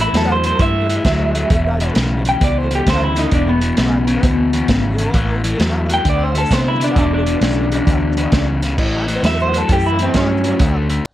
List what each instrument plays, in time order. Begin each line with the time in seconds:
0.00 overdriven electric guitar A2 E3, clean electric guitar E4
0.13 fingered electric bass E2, overdriven electric guitar A2 F#3, clean electric guitar A4, snare, closed hi-hat
0.32 clean electric guitar C5
0.43 overdriven electric guitar A2 F#3, clean electric guitar C5, closed hi-hat
0.59 fingered electric bass G2, overdriven electric guitar A2 E3, clean electric guitar E5, kick, closed hi-hat
0.89 overdriven electric guitar A2 E3, closed hi-hat
1.05 fingered electric bass D2, overdriven electric guitar A2 F#3, kick, snare, closed hi-hat
1.35 overdriven electric guitar A2 F#3, closed hi-hat
1.50 fingered electric bass E1, overdriven electric guitar E2 B2, kick, closed hi-hat
1.80 overdriven electric guitar E2 B2, closed hi-hat
1.95 fingered electric bass B1, overdriven electric guitar E2 C#3, snare, closed hi-hat
2.25 overdriven electric guitar E2 C#3, clean electric guitar G5, closed hi-hat
2.40 fingered electric bass C#2, overdriven electric guitar E2 B2, clean electric guitar D5, kick, closed hi-hat
2.58 clean electric guitar C5
2.71 overdriven electric guitar E2 B2, closed hi-hat
2.75 clean electric guitar G4
2.86 fingered electric bass D2, overdriven electric guitar E2 C#3, clean electric guitar C5, kick, snare, closed hi-hat
3.04 clean electric guitar E4
3.16 overdriven electric guitar E2 C#3, clean electric guitar D#4, snare, closed hi-hat
3.31 fingered electric bass E1, overdriven electric guitar E2 B2, clean electric guitar D4, kick, closed hi-hat
3.49 clean electric guitar B3
3.61 overdriven electric guitar E2 B2, closed hi-hat
3.77 fingered electric bass B1, overdriven electric guitar E2 C#3, snare, closed hi-hat
4.07 overdriven electric guitar E2 C#3, closed hi-hat
4.23 fingered electric bass D2, overdriven electric guitar E2 B2, kick, closed hi-hat
4.53 overdriven electric guitar E2 B2, closed hi-hat
4.68 fingered electric bass G#1, overdriven electric guitar E2 C#3, kick, snare, closed hi-hat
4.98 overdriven electric guitar E2 C#3, closed hi-hat
5.13 fingered electric bass A1, overdriven electric guitar A2 E3, kick, closed hi-hat
5.44 overdriven electric guitar A2 E3, closed hi-hat
5.58 fingered electric bass E2, overdriven electric guitar A2 F#3, snare, closed hi-hat
5.89 overdriven electric guitar A2 F#3, closed hi-hat
5.94 clean electric guitar G5
6.04 fingered electric bass D2, overdriven electric guitar D3 A3, kick, closed hi-hat
6.09 clean electric guitar D5
6.24 clean electric guitar C5
6.35 overdriven electric guitar D3 A3, clean electric guitar A4, closed hi-hat
6.51 fingered electric bass C3, overdriven electric guitar D3 B3, clean electric guitar C5, kick, snare, closed hi-hat
6.68 clean electric guitar E4
6.80 overdriven electric guitar D3 B3, closed hi-hat
6.84 clean electric guitar D4
6.96 fingered electric bass E1, overdriven electric guitar E2 B2, clean electric guitar D4, kick, closed hi-hat
7.14 clean electric guitar D4
7.26 overdriven electric guitar E2 B2, closed hi-hat
7.41 fingered electric bass B1, overdriven electric guitar E2 C#3, snare, closed hi-hat
7.72 overdriven electric guitar E2 C#3, closed hi-hat
7.87 fingered electric bass D2, overdriven electric guitar E2 B2, kick, closed hi-hat
8.17 overdriven electric guitar E2 B2, closed hi-hat
8.32 fingered electric bass C#2, overdriven electric guitar E2 C#3, kick, snare, closed hi-hat
8.62 overdriven electric guitar E2 C#3, snare, closed hi-hat
8.78 fingered electric bass A1, overdriven electric guitar A2 E3, kick, crash
9.07 overdriven electric guitar A2 E3, closed hi-hat
9.23 fingered electric bass E2, overdriven electric guitar A2 F#3, clean electric guitar E5, snare, closed hi-hat
9.42 clean electric guitar C5
9.53 overdriven electric guitar A2 F#3, closed hi-hat
9.58 clean electric guitar A4
9.69 fingered electric bass F#2, overdriven electric guitar A2 E3, clean electric guitar G4, kick, closed hi-hat
9.86 clean electric guitar E4
9.99 overdriven electric guitar A2 E3, clean electric guitar C4, closed hi-hat
10.14 fingered electric bass G2, overdriven electric guitar A2 F#3, clean electric guitar C#4, kick, snare, closed hi-hat
10.44 overdriven electric guitar A2 F#3, closed hi-hat
10.59 fingered electric bass D2, overdriven electric guitar D3 A3, kick, closed hi-hat
10.90 overdriven electric guitar D3 A3, closed hi-hat